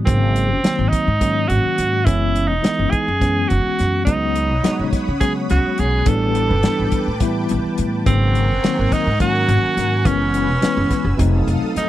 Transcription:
0.04 G#1 C#3 D#3 F#3 A#3 C4, kick, closed hi-hat
0.36 closed hi-hat
0.51 F#1
0.63 D#3 F#3 A#3 C4, muted upright bass stroke, snare, closed hi-hat
0.79 G#1
0.89 D#4, kick
0.93 closed hi-hat
1.07 G#2
1.20 D#3 F#3 A#3 C#4, kick, closed hi-hat
1.48 G#1 F#4, closed hi-hat
1.78 G#2, closed hi-hat
2.05 F#1 E3 G#3 B3 C#4 E4, kick, closed hi-hat
2.36 closed hi-hat
2.48 E1 D#4
2.62 E3 G#3 B3 D#4, muted upright bass stroke, snare, closed hi-hat
2.79 F#1
2.91 G#4, muted upright bass stroke, kick, closed hi-hat
3.08 F#2
3.20 E3 G#3 B3 C#4, kick, snare, closed hi-hat
3.48 F#1 F#4, closed hi-hat
3.66 muted upright bass stroke
3.79 F#2, snare, closed hi-hat
4.05 C#2 F#3 G#3 B3 D#4 C#5 F#5 B5 D#6, kick, closed hi-hat
4.36 closed hi-hat
4.51 B1
4.63 F#3 G#3 B3 D#4, muted upright bass stroke, snare, closed hi-hat
4.79 C#2
4.93 muted upright bass stroke, kick, snare, closed hi-hat
5.08 C#3
5.20 F#3 G#3 B3 C#4 G#4, kick, snare, closed hi-hat
5.50 C#2 F#4, snare, closed hi-hat
5.65 muted upright bass stroke
5.78 B1 G#4, closed hi-hat
6.06 A1 E3 G3 B3 D4 A4 B4 G5 A5 D6, kick, closed hi-hat
6.35 closed hi-hat
6.50 G1
6.63 E3 G3 B3 D4, muted upright bass stroke, snare, closed hi-hat
6.80 A1
6.92 muted upright bass stroke, kick, closed hi-hat
7.08 A2
7.20 E3 G3 B3 E4, kick, snare, closed hi-hat
7.49 A1, closed hi-hat
7.65 muted upright bass stroke
7.78 A2, closed hi-hat
8.06 G#1 C#3 D#3 F#3 A#3 C4 A#4 F#5 G#5 C#6, kick, closed hi-hat
8.35 closed hi-hat
8.50 F#1
8.64 D#3 F#3 A#3 C4, muted upright bass stroke, snare, closed hi-hat
8.79 G#1
8.92 D#4, kick, snare, closed hi-hat
9.07 G#2
9.20 D#3 F#3 A#3 C#4 F#4, kick, closed hi-hat
9.48 G#1, closed hi-hat
9.63 muted upright bass stroke
9.77 G#2, snare, closed hi-hat
10.05 F#1 E3 G#3 B3 C#4 B4 E6, kick, closed hi-hat
10.34 closed hi-hat
10.49 E1
10.61 E3 G#3 B3 C#4, muted upright bass stroke, snare, closed hi-hat
10.77 F#1
10.91 muted upright bass stroke, kick, snare, closed hi-hat
11.05 F#1
11.17 F1 F#3 A3 C4 D#4 A4 F5 D#6, kick, closed hi-hat
11.47 F1, closed hi-hat
11.62 muted upright bass stroke
11.76 F2 D#4, snare, closed hi-hat

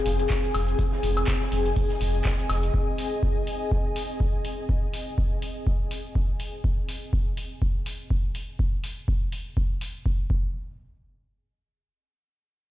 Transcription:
Already playing: C4 G#4 F5 G#5
0.06 F1, closed hi-hat, open hi-hat
0.20 closed hi-hat
0.30 kick, snare, clap, closed hi-hat
0.44 closed hi-hat
0.54 F1, closed hi-hat, open hi-hat, high woodblock
0.68 D#5, closed hi-hat
0.79 kick, closed hi-hat
0.92 snare
1.03 F1, closed hi-hat, open hi-hat
1.17 closed hi-hat, high woodblock
1.27 kick, snare, clap, closed hi-hat
1.42 snare
1.52 F1, closed hi-hat, open hi-hat
1.66 closed hi-hat
1.76 kick, closed hi-hat, open hi-hat
1.90 snare, closed hi-hat
2.01 F1, closed hi-hat, open hi-hat
2.15 closed hi-hat
2.25 kick, snare, clap, closed hi-hat
2.39 closed hi-hat
2.50 F1, closed hi-hat, open hi-hat, high woodblock
2.63 closed hi-hat
2.74 kick
2.98 open hi-hat
3.23 kick
3.47 open hi-hat
3.72 kick
3.96 open hi-hat
4.20 kick
4.45 open hi-hat
4.69 kick
4.93 open hi-hat
5.18 kick
5.42 open hi-hat
5.67 kick
5.91 open hi-hat
6.15 kick
6.40 open hi-hat
6.64 kick
6.89 open hi-hat
7.13 kick
7.37 open hi-hat
7.62 kick
7.86 open hi-hat
8.11 kick
8.35 open hi-hat
8.59 kick
8.84 open hi-hat
9.08 kick
9.32 open hi-hat
9.57 kick
9.81 open hi-hat
10.06 kick
10.30 kick

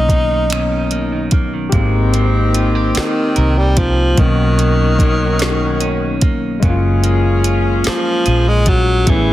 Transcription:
Already playing: B1 B2 D#3 F#3 A#3 C#4 D#4
0.09 A#3, kick, closed hi-hat
0.31 D#3
0.50 B2 C#4, finger snap, closed hi-hat
0.72 D#3
0.91 A#3, closed hi-hat
1.12 D#3
1.31 A#3, kick, closed hi-hat
1.54 D#3
1.69 G#1 D#3 G#3 A#3 C4 G4, kick, closed hi-hat
1.76 C4 D#4
2.14 C4, closed hi-hat
2.54 F4, closed hi-hat
2.75 G4
2.95 D#3 C4, muted fingered electric bass stroke, snare, closed hi-hat
3.36 C2 A#4, closed hi-hat
3.58 G3
3.76 F3 G4, kick, closed hi-hat
4.15 B1 B2 D#3 F#3 A#3 C#4 F#4, kick, closed hi-hat
4.20 D#3 C#4
4.25 D#4
4.58 D#3, closed hi-hat
4.99 A#3, kick, closed hi-hat
5.39 D#3, snare, closed hi-hat
5.81 C#4, closed hi-hat
6.21 A#3, kick, closed hi-hat
6.60 F#1 F#3 G#3 A#3 C#4 F4 G#4, kick, closed hi-hat
6.66 C#4 F4
7.04 A#3, closed hi-hat
7.44 F4, closed hi-hat
7.84 F3 A#3, muted fingered electric bass stroke, snare, closed hi-hat
8.26 A#1 G#4, closed hi-hat
8.48 G#3
8.66 F#3 F4, kick, closed hi-hat
9.04 A1 A3 B3 E4 G#4 B4, kick, closed hi-hat
9.09 E3 C#4
9.14 E4

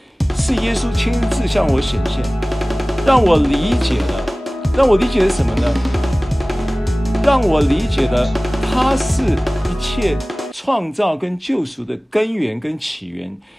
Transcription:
0.20 F#1 A3 F#4 G#4 E5, kick, open hi-hat
0.30 snare
0.39 kick, open hi-hat
0.48 snare
0.57 snare, open hi-hat
0.67 snare
0.76 snare, open hi-hat
0.94 A1, open hi-hat
1.13 open hi-hat
1.23 snare
1.32 snare, open hi-hat
1.49 F#1 A3 F#4 G#4 E5, open hi-hat
1.68 F#1 A3 F#4 G#4 E5, kick, open hi-hat
1.78 snare
1.87 open hi-hat
1.96 G#1
2.06 snare, open hi-hat
2.24 open hi-hat
2.42 snare, open hi-hat
2.52 snare, open hi-hat
2.61 snare, open hi-hat
2.70 snare, open hi-hat
2.80 snare, open hi-hat
2.89 snare, open hi-hat
2.98 A3 F#4 G#4 E5, snare, open hi-hat
3.08 snare, open hi-hat
3.17 E1 B3 E4 G#4 D#5, kick, open hi-hat
3.26 snare
3.35 kick, open hi-hat
3.44 snare
3.54 snare, open hi-hat
3.63 snare
3.72 B1, snare, open hi-hat
3.81 snare, open hi-hat
3.91 snare, open hi-hat
4.00 snare, open hi-hat
4.09 E1, snare, open hi-hat
4.19 snare
4.28 snare, open hi-hat
4.46 B3 E4 G#4 D#5, snare, open hi-hat
4.64 E1 B3 E4 G#4 D#5, kick, open hi-hat
4.74 snare
4.83 open hi-hat
5.02 snare, open hi-hat
5.20 snare, open hi-hat
5.30 snare, open hi-hat
5.39 G#1, kick, open hi-hat
5.48 snare
5.57 B1, snare, open hi-hat
5.67 snare, open hi-hat
5.76 snare, open hi-hat
5.85 B3 E4 G#4 D#5, snare, open hi-hat
5.94 B1, snare, open hi-hat
6.04 snare, open hi-hat
6.12 F#1 A3 F#4 G#4 E5, kick, open hi-hat
6.22 snare
6.31 kick, open hi-hat
6.40 snare
6.50 snare, open hi-hat
6.59 snare
6.68 snare, open hi-hat
6.87 A1, open hi-hat
7.05 open hi-hat
7.15 snare
7.24 snare, open hi-hat
7.42 F#1 A3 F#4 G#4 E5, open hi-hat
7.60 F#1 A3 F#4 G#4 E5, kick, open hi-hat
7.70 snare
7.80 open hi-hat
7.89 G#1
7.98 snare, open hi-hat
8.17 open hi-hat
8.35 snare, open hi-hat
8.45 snare, open hi-hat
8.54 snare, open hi-hat
8.63 snare, open hi-hat
8.72 snare, open hi-hat
8.82 snare, open hi-hat
8.90 A3 F#4 G#4 E5, snare, open hi-hat
9.00 snare, open hi-hat
9.09 G#1 B3 F#4 G#4 D#5, kick, open hi-hat
9.19 snare
9.28 kick, open hi-hat
9.37 snare
9.47 snare, open hi-hat
9.56 snare
9.65 D#1, snare, open hi-hat
9.83 open hi-hat
10.02 G#1, open hi-hat
10.20 open hi-hat
10.30 snare
10.39 B3 F#4 G#4 D#5, snare, open hi-hat

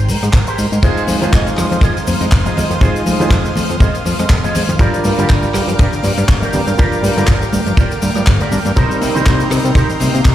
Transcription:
Already playing: G#1 A#4 G5 C6
0.08 G#2, muted clean electric guitar stroke, open hi-hat, shaker
0.23 G#2, cross-stick, closed hi-hat, shaker
0.33 G#1, kick, clap, closed hi-hat, shaker
0.47 G4 G#4 A#4 C5, closed hi-hat, shaker
0.58 G#2, open hi-hat, shaker
0.72 G#2, closed hi-hat, shaker
0.82 F1 D#3 G#3 D#4 F4 G#4 C5 D#5 F5 D#6, kick, closed hi-hat, crash, shaker
0.97 F3, closed hi-hat, shaker
1.07 F2 G#3, open hi-hat, high conga, shaker
1.21 F2 D#3 G#3 D#4 F4 G#4 C5 D#5, closed hi-hat, shaker
1.33 F1 F3, kick, clap, closed hi-hat, shaker
1.47 G#3, closed hi-hat, shaker
1.57 F2 D#3, cross-stick, clap, open hi-hat, shaker
1.71 F2 F3, closed hi-hat, shaker
1.81 F1 G#3 F4 G#4 C5 D#5, kick, cross-stick, closed hi-hat, shaker
1.96 D#3, closed hi-hat, shaker
2.07 F2 F3, muted clean electric guitar stroke, open hi-hat, high conga, shaker
2.21 F2 G#3, closed hi-hat, shaker
2.32 F1 D#3, kick, clap, closed hi-hat, shaker
2.46 F3 F4 G#4 C5 D#5, closed hi-hat, high conga, shaker
2.57 F2 G#3, open hi-hat, low conga, shaker
2.71 F2 D#3, closed hi-hat, shaker
2.81 F1 D#3 G#3 D#4 F4 G#4 C5 D#5, kick, closed hi-hat, shaker
2.95 F3, closed hi-hat, shaker
3.06 F2 G#3, open hi-hat, high conga, shaker
3.20 F2 D#3 G#3 D#4 F4 G#4 C5 D#5, closed hi-hat, shaker
3.31 F1 F3, kick, clap, closed hi-hat, shaker
3.45 G#3, closed hi-hat, shaker
3.56 F2 D#3, open hi-hat, high conga, shaker
3.70 F2 F3, closed hi-hat, shaker
3.80 F1 G#3 F4 G#4 C5 D#5, kick, closed hi-hat, shaker
3.94 D#3, closed hi-hat, shaker
4.05 F2 F3, muted clean electric guitar stroke, open hi-hat, high conga, shaker
4.19 F2 G#3, cross-stick, closed hi-hat, shaker
4.29 F1 D#3, kick, clap, closed hi-hat, shaker
4.44 F3 F4 G#4 C5 D#5, closed hi-hat, high conga, shaker
4.55 F2 G#3, open hi-hat, low conga, shaker
4.69 F2 D#3, closed hi-hat, shaker
4.79 G1 G3 D4 F4 G4 A#4 D5 G5 D6, kick, closed hi-hat, shaker
4.94 F3, closed hi-hat, shaker
5.04 G2 G3, open hi-hat, high conga, shaker
5.18 G2 D3 G3 D4 F4 G4 A#4 D5, closed hi-hat, shaker
5.29 G1 F3, kick, clap, closed hi-hat, shaker
5.42 G3, closed hi-hat, shaker
5.54 G2 D3, cross-stick, clap, open hi-hat, shaker
5.68 G2 F3, closed hi-hat, shaker
5.78 G1 G3 F4 G4 A#4 D5, kick, cross-stick, closed hi-hat, shaker
5.93 D3, closed hi-hat, shaker
6.03 G2 F3, muted clean electric guitar stroke, open hi-hat, high conga, shaker
6.17 G2 G3, closed hi-hat, shaker
6.29 G1 D3, kick, clap, closed hi-hat, shaker
6.42 F3 F4 G4 A#4 D5, closed hi-hat, high conga, shaker
6.53 G2 G3, open hi-hat, low conga, shaker
6.67 G2 D3, closed hi-hat, shaker
6.77 G1 D3 G3 D4 F4 G4 A#4 D5, kick, closed hi-hat, shaker
6.92 F3, closed hi-hat, shaker
7.03 G2 G3, open hi-hat, high conga, shaker
7.16 G2 D3 G3 D4 F4 G4 A#4 D5, closed hi-hat, shaker
7.27 G1 F3, kick, clap, closed hi-hat, shaker
7.42 G3, closed hi-hat, shaker
7.52 G2 D3, open hi-hat, high conga, shaker
7.66 G2 F3, closed hi-hat, shaker
7.77 G1 G3 F4 G4 A#4 D5, kick, closed hi-hat, shaker
7.91 D3, closed hi-hat, shaker
8.02 G2 D3, muted clean electric guitar stroke, open hi-hat, high conga, shaker
8.15 G2 F3, cross-stick, closed hi-hat, shaker
8.27 G1 D3, kick, clap, closed hi-hat, shaker
8.40 D3 F4 G4 A#4 D5, closed hi-hat, high conga, shaker
8.51 G2 D4, open hi-hat, low conga, shaker
8.65 G2 A#3, closed hi-hat, shaker
8.76 C2 D#3 G3 C4 D#4 G4 A#4 C5 D#5 C6, kick, closed hi-hat, shaker
8.90 G3, closed hi-hat, shaker
9.01 C3 A#3, open hi-hat, high conga, shaker
9.14 C3 D#3 G3 C4 D#4 G4 A#4 C5, closed hi-hat, shaker
9.26 C2 C4, kick, clap, closed hi-hat, shaker
9.40 A#3, closed hi-hat, shaker
9.51 C3 D#3, cross-stick, clap, open hi-hat, shaker
9.65 C3 G3, closed hi-hat, shaker
9.75 C2 A#3 D#4 G4 A#4 C5, kick, cross-stick, closed hi-hat, shaker
9.89 D#3, closed hi-hat, shaker
10.00 C3 G3, muted clean electric guitar stroke, open hi-hat, high conga, shaker
10.14 C3 A#3, closed hi-hat, shaker
10.25 C2 D#3, kick, clap, closed hi-hat, shaker

